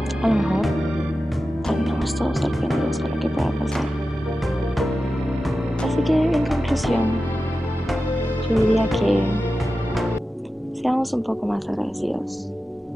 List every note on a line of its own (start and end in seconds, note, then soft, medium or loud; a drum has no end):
0.00 0.26 C#2 medium
0.00 0.59 A#2 medium
0.00 0.61 G#3 soft
0.00 0.38 A#3 medium
0.00 0.61 C4 medium
0.00 0.42 D4 medium
0.00 0.60 D4 medium
0.00 0.39 F4 medium
0.00 0.28 G#4 medium
0.00 0.40 G#4 medium
0.28 0.60 D2 medium
0.28 0.95 A#4 medium
0.28 cajon slap soft
0.62 1.63 D#2 medium
0.62 1.63 D#3 medium
0.62 1.10 F3 medium
0.62 1.10 G3 soft
0.62 1.42 A#3 medium
0.62 1.42 D4 medium
0.62 1.43 D#4 medium
0.62 1.43 G4 medium
0.62 cajon bass loud
0.66 1.11 D5 medium
0.99 cajon slap soft
1.32 cajon bass medium
1.65 1.98 D#2 medium
1.65 2.45 A#3 medium
1.65 2.46 D4 medium
1.65 2.46 D#4 medium
1.65 2.46 G4 medium
1.65 2.18 G4 loud
1.65 cajon slap soft
1.65 clap medium
1.69 cajon slap medium
1.86 cajon slap medium
2.01 2.33 C#2 medium
2.01 cajon slap medium
2.19 2.67 G4 medium
2.35 2.67 D2 medium
2.35 cajon bass medium
2.53 cajon bass medium
2.69 3.35 D#2 medium
2.69 3.70 G3 medium
2.69 4.73 G3 medium
2.69 3.49 A#3 medium
2.69 4.73 A#3 medium
2.69 3.49 D4 medium
2.69 3.50 D#4 medium
2.69 4.73 G4 medium
2.69 3.50 G4 medium
2.69 4.73 D5 medium
2.69 cajon bass loud
3.06 cajon slap soft
3.39 4.38 D2 medium
3.39 cajon bass medium
3.39 cajon slap soft
3.73 cajon slap loud
3.73 clap medium
4.08 cajon slap soft
4.25 4.42 F4 medium
4.25 4.42 A#4 medium
4.42 4.74 B1 medium
4.42 4.59 G4 medium
4.42 4.59 C5 medium
4.42 cajon bass medium
4.61 4.94 F4 medium
4.61 4.78 A#4 medium
4.76 5.42 C2 loud
4.76 5.77 C3 medium
4.76 6.80 D3 medium
4.76 6.80 A#3 medium
4.76 6.80 C4 medium
4.76 5.56 C4 medium
4.76 5.57 D4 medium
4.76 6.80 E4 medium
4.76 5.57 E4 medium
4.76 5.57 A#4 loud
4.76 cajon bass loud
5.11 cajon slap soft
5.45 6.45 A#1 loud
5.45 cajon bass medium
5.80 6.59 C4 medium
5.80 6.60 D4 medium
5.80 6.60 E4 medium
5.80 cajon slap medium
5.80 clap medium
5.82 6.16 A4 medium
5.82 cajon slap medium
6.14 cajon slap soft
6.32 6.49 A#4 medium
6.32 6.49 E5 medium
6.32 cajon slap medium
6.49 6.81 E1 medium
6.49 6.66 D5 medium
6.49 6.66 G5 medium
6.49 cajon slap medium
6.67 6.84 A4 soft
6.67 7.00 D5 medium
6.67 cajon slap medium
6.83 7.84 F1 medium
6.83 7.64 F3 medium
6.83 7.87 F3 medium
6.83 7.87 A3 medium
6.83 7.63 C4 medium
6.83 7.87 C4 medium
6.83 7.84 C4 medium
6.83 7.63 E4 medium
6.83 7.88 E4 medium
6.83 7.84 E4 medium
6.83 7.87 G4 medium
6.83 7.64 G4 medium
6.83 7.17 G4 medium
6.83 7.64 A4 medium
6.83 cajon bass loud
7.19 7.52 G4 medium
7.19 cajon slap soft
7.53 7.88 A4 medium
7.53 cajon slap soft
7.55 cajon slap soft
7.86 8.53 F1 medium
7.86 8.90 F3 medium
7.86 8.92 A3 medium
7.86 8.66 C4 medium
7.86 8.92 C4 medium
7.86 8.67 D#4 medium
7.86 8.92 D#4 medium
7.86 8.88 D#4 medium
7.86 8.67 F4 medium
7.86 7.95 G4 medium
7.86 8.67 A4 medium
7.86 8.89 A4 medium
7.86 8.68 C5 medium
7.86 8.57 C5 loud
7.86 cajon slap loud
7.94 8.95 A4 medium
8.22 cajon slap soft
8.56 8.88 A1 medium
8.56 8.90 C5 loud
8.56 cajon bass medium
8.90 9.91 A#1 loud
8.90 9.91 A#2 medium
8.90 10.18 F3 medium
8.90 9.70 A#3 medium
8.90 10.18 A#3 medium
8.90 9.70 D4 medium
8.90 10.18 D4 medium
8.90 9.92 D4 medium
8.90 9.71 F4 medium
8.90 10.18 F4 medium
8.90 9.92 F4 medium
8.90 9.71 A#4 medium
8.90 9.61 A#4 loud
8.90 9.71 A5 medium
8.90 cajon bass loud
9.27 cajon slap soft
9.60 9.96 G4 medium
9.60 cajon bass medium
9.93 10.18 A#1 medium
9.93 10.18 A#3 medium
9.93 10.18 D4 medium
9.93 10.18 F4 medium
9.93 10.18 A4 medium
9.93 10.18 A4 loud
9.93 10.18 C5 medium
9.93 cajon slap loud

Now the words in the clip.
a lo mejor terminamos todos sorprendidos con lo que pueda pasar. Así que en conclusión, yo diría que seamos un poco más agradecidos